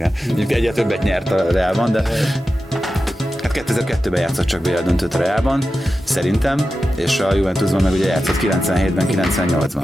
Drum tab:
CC |----------------|----------------|----------------|----------------|
HH |xxxxxxxxxxxxxxxx|xxxxxxxxxxxxxxxx|xxxxxxxxxxxxxxxx|xxxxxxxxxxxxxxxx|
CP |----------------|----------------|----------------|----------------|
BD |o---o---o---o---|o---o---o---o---|o---o---o---o---|o---o---o---o---|

CC |x---------------|
HH |xxxxxxxxxxxxxxxx|
CP |----x-------x---|
BD |o---o---o---o---|